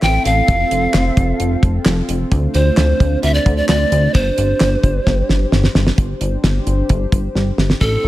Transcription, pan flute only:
0.02 G5
0.25 F5
2.54 C5
3.23 E5
3.34 D5
3.57 D5
3.68 D5
4.14 C5
7.81 A4

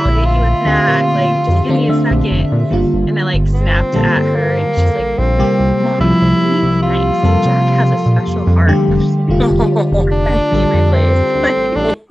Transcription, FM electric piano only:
Already playing: D3 A3 C4 E5
0.64 D3 A3 C4 G4
1.69 D3 A3 C4 D4
1.88 D3 A3 C4 E5
2.70 D3 G3 A#3 F4
3.93 D3 G3 A#3 A4
5.39 C3 G3 A#3 G4
5.99 C3 F3 G3 A#3
7.22 C3 G3 A#3 A4
8.67 D3 G3 A3 G4
9.28 D3 G3 A3 F4
10.51 D3 G3 A3 A4

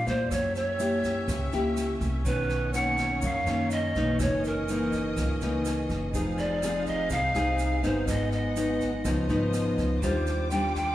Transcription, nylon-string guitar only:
Already playing: A#2
0.07 A#3 E4
0.31 F#3
0.80 A#3 E4 G4
1.28 C#3
1.53 A#3 E4 G4
2.26 B2 D#3 C#4
2.75 D#3 A#3 C#4
3.24 F#2
3.48 D#3 A#3 C#4
3.96 E3 A#3 D#4
4.20 F#2
4.69 E3 A#3 D#4
5.18 C#3
5.43 E3 A#3 D#4
6.14 F3 C4 D#4 G#4
6.63 C4 D#4 G#4
7.11 C3
7.35 C4 D#4 G#4
7.83 F#3 B3 D#4
8.08 G#2
8.56 F#3 B3 D#4
9.05 C#3 F3 B3 D#4
9.29 F3 B3 D#4
10.03 D#3 G3 D4 F4
10.51 G3 D4 F4

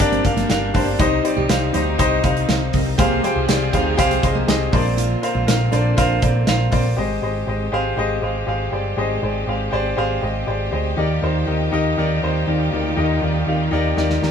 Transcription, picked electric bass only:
0.00 G1
0.25 G1
0.50 G1
0.75 G1
0.99 C2
1.37 C2
1.49 C2
1.74 D2
1.99 C2
2.24 C2
2.49 C2
2.74 C2
2.99 C2
3.36 C2
3.49 C2
3.73 D2
3.99 C2
4.23 C2
4.48 C2
4.73 A#1
5.35 A#1
5.48 A#1
5.72 A#1
5.98 A#1
6.23 A#1
6.48 A#1
6.73 A#1
6.97 G#1
7.22 G#1
7.47 G#1
7.72 G#1
7.97 G#1
8.22 G#1
8.47 G#1
8.72 G1
8.97 G#1
9.23 G#1
9.47 G#1
9.72 G#1
9.98 G#1
10.22 G#1
10.48 G#1
10.73 D2
10.97 D#2
11.22 D#2
11.48 D#2
11.73 D#2
11.98 D#2
12.23 D#2
12.47 D#2
12.73 D2
12.97 D#2
13.22 D#2
13.47 D#2
13.72 D#2
13.97 D#2
14.22 D#2

